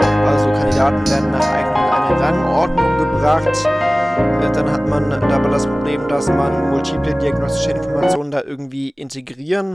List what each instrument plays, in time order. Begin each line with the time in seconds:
Already playing: grand piano D#4 A#5 D#6, tonewheel organ D#5
0.00 fingered electric bass G#1, grand piano G#2 G#4 C5 G#5, tonewheel organ G#3 C4 D#4 B4, tambourine
0.08 tonewheel organ C5
0.70 fingered electric bass F#1, tambourine
1.06 fingered electric bass D#2, tambourine
1.39 grand piano D#5 F5 A#5, tambourine
1.75 grand piano F#5 G#5 C6
1.92 grand piano A#5 D#6
2.09 fingered electric bass C#2, grand piano F3 C4 D#4 C5, tonewheel organ F3 C4 D#4 C5, french horn section G#3 D#4 F4 C5
2.77 fingered electric bass C2, grand piano A#4
3.14 fingered electric bass G#1
3.46 grand piano C5
3.65 grand piano D#5
3.81 grand piano F5
4.17 fingered electric bass A#1, tonewheel organ C#3 G#3 D#4 C5, grand piano G#3 C4 C#4 D#4, french horn section G#4
4.88 fingered electric bass G#1
5.22 fingered electric bass A#1, grand piano G#3 C4 D4, tonewheel organ G#3 D4 F4 A#4, french horn section D4 A#4
6.27 fingered electric bass D#2, tonewheel organ D#3 C#4 D#4 C#5, grand piano F#3 C#4 F4, french horn section C#4 D#4 C#5
6.97 fingered electric bass C#2
7.32 fingered electric bass A#1
8.01 grand piano F3 F#3 C#4 F#5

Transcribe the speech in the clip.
Also Kandidaten werden nach Eignung in eine Rangordnung gebracht. Äh, dann hat man aber das Problem, dass man multiple diagnostische Informationen da irgendwie integrieren